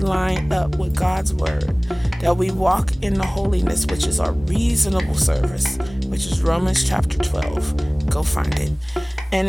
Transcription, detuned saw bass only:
Already playing: D2
0.36 D2
0.58 D2
1.68 A#1
2.12 A#1
2.35 A#1
2.57 F1
2.79 F1
3.45 D2
4.11 D2
5.22 C2
5.66 C2
5.87 C2
6.98 D2
7.42 D2
7.64 D2

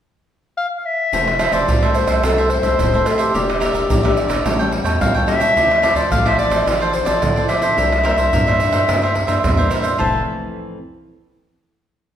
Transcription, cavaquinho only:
1.13 F4 A4 C5 E5
1.27 muted cavaquinho stroke
1.39 F4 A4 C5 E5
1.52 A4 C5 E5
1.68 F4 A4 C5 E5
1.83 A4 C5 E5
2.08 A4 C5 E5
2.23 F4 A4 C5 E5
2.38 A4 C5 E5
2.50 muted cavaquinho stroke
2.63 A4 C5 E5
2.93 A4 C5 E5
3.05 F4 A4 C5 E5
3.18 A4 C5 E5
3.34 G4 A#4 D5 E5
3.49 muted cavaquinho stroke
3.60 G4 A#4 D5 E5
3.73 A#4 D5 E5
3.89 G4 A#4 D5 E5
4.03 A#4 D5 E5
4.28 A#4 D5 E5
4.44 G4 A4 C#5 G5
4.59 A4 C#5 G5
4.72 muted cavaquinho stroke
4.84 A4 C#5 G5
5.15 A4 C#5 G5
5.27 G4 A4 C#5 G5
5.40 A4 C#5 G5
5.56 F4 A4 C5 D5
5.70 muted cavaquinho stroke
5.82 F4 A4 C5 D5
5.95 A4 C5 D5
6.11 F4 A4 C5 D5
6.25 A4 C5 D5
6.50 A4 C5 D5
6.66 F4 A4 C5 D5
6.80 A4 C5 D5
6.93 muted cavaquinho stroke
7.05 A4 C5 D5
7.36 A4 C5 D5
7.48 F4 A4 C5 D5
7.62 A4 C5 D5
7.77 E4 A#4 C5 E5
7.92 muted cavaquinho stroke
8.03 E4 A#4 C5 E5
8.17 A#4 C5 E5
8.33 E4 A#4 C5 E5
8.47 A#4 C5 E5
8.72 A#4 C5 E5
8.88 E4 A#4 C5 E5
9.02 A#4 C5 E5
9.15 muted cavaquinho stroke
9.27 A#4 C5 E5
9.57 A#4 C5 E5
9.70 E4 A#4 C5 E5
9.82 A#4 C5 E5
9.98 F4 A4 C5 E5

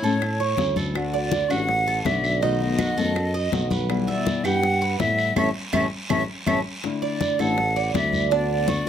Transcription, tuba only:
0.02 A2
0.58 D2
1.50 A1
2.05 B1
2.97 F#2
3.52 B1
4.44 G2
5.00 A2
5.36 A1
5.72 A1
6.10 A1
6.47 A1
7.39 A1
7.94 D2

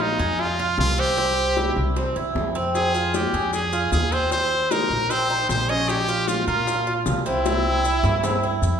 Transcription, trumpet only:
0.01 D#4
0.40 F4
0.80 F4
1.00 G4
2.76 G#4
3.16 G4
3.54 G#4
3.93 G#4
4.12 C5
4.32 C5
4.72 A#4
5.10 C5
5.50 C5
5.70 D#5
5.89 G4
6.28 F4
6.47 F4
7.27 E4

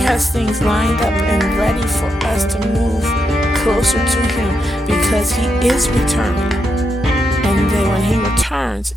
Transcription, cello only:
0.61 A#3
1.01 D#4
1.41 D4
1.68 G3
3.03 A#3
3.30 D4
3.83 C4
4.35 A#3
4.89 D4
5.29 B3
5.36 G#3
5.43 B3
5.69 B3
5.97 G3
7.04 C4
7.45 A#3
7.85 G#3
8.12 A#3

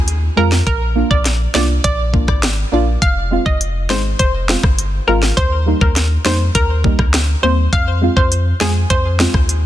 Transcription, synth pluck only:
0.37 A#4
0.67 A#4
1.11 D5
1.55 D5
1.84 D5
3.02 F5
3.46 D#5
3.90 C5
4.19 C5
5.08 A#4
5.37 C5
5.81 A#4
6.26 C5
6.55 A#4
7.43 C5
7.73 F5
8.17 C5
8.61 G#4
8.90 C5

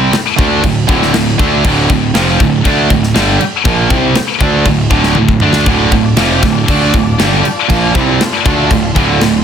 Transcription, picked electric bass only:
Already playing: C2
0.14 muted picked electric bass stroke
0.39 D2
0.64 D1
0.89 D1
1.15 D1
1.40 D2
1.65 D1
1.90 D1
2.14 F1
2.40 D1
2.66 D2
2.91 D1
3.15 G1
3.41 muted picked electric bass stroke
3.65 A#1
3.91 C2
4.17 muted picked electric bass stroke
4.41 D2
4.66 D1
4.91 D1
5.17 D1
5.42 D2
5.67 D1
5.92 D1
6.17 F1
6.43 D1
6.69 D2
6.94 D1
7.20 G1
7.45 muted picked electric bass stroke
7.70 A#1
7.96 C2
8.20 muted picked electric bass stroke
8.46 D2
8.71 D1
8.96 D1
9.23 D1

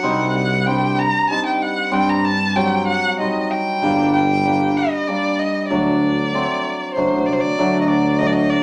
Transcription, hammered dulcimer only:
0.03 G3 C4 D#4
0.67 G3 C4 D4
1.30 G3 C4 D#4
1.91 G3 C4 D4
2.55 F#3 G3 C4
3.20 G3 C4 D#4
3.82 G3 A#3 D4
4.45 G3 A#3 D4
5.08 G3 A#3 D4
5.70 F#3 A3 D4
6.33 F#3 A3 C4
6.96 F#3 A3 D4
7.58 F#3 A3 D4
8.20 F#3 A3 D4

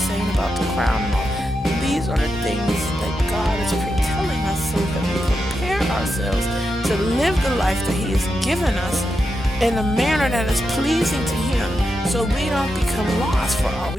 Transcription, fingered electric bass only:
Already playing: F#2
0.35 F2
0.87 C2
1.13 C2
1.39 C2
1.65 D#2
1.91 C2
2.16 A#2
2.68 D#2
3.20 F2
3.46 G2
3.72 C2
3.98 D#2
5.03 F2
5.28 C2
5.54 C2
5.80 D#2
6.06 C2
6.33 A#2
6.85 D#2
7.37 F2
7.63 G2
7.89 C2
8.15 F#2
8.67 F2
9.19 C2
9.45 C2
9.71 C2
9.98 D#2
10.23 C2
10.49 A#2
11.01 D#2
11.53 F2
11.78 G2
12.04 C2
12.31 F#2
12.82 F2
13.33 C2
13.59 C2
13.86 C2

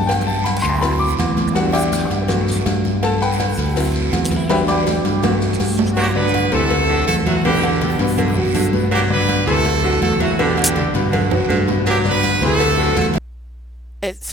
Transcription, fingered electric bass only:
Already playing: G2
0.63 D2
1.18 E2
2.10 G2
2.66 G2
3.57 D2
4.13 E2
5.05 G2
5.60 G2
6.53 D2
7.08 E2
7.99 G2
8.36 F#2
8.55 G2
9.47 D2
10.02 E2
10.94 G2
11.31 F#2
11.49 G2
12.41 D2
12.97 E2

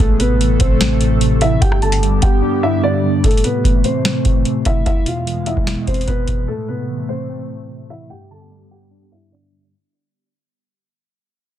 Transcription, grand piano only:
0.00 A3 A4
0.20 B3 B4
0.60 C4 C5
1.42 E4 E5
1.62 G4 G5
1.82 A4 A5
2.22 G4 G5
2.63 E4 E5
2.83 D4 D5
3.24 A3 A4
3.44 B3 B4
3.85 C4 C5
4.66 E4 E5
4.86 E4 E5
5.07 F4 F5
5.47 E4 E5
5.87 C4 C5
6.08 B3 B4
6.48 A3 A4
6.68 B3 B4
7.09 C4 C5
7.90 E4 E5
8.10 G4 G5
8.31 A4 A5
8.71 G4 G5
9.12 E4 E5
9.32 D4 D5

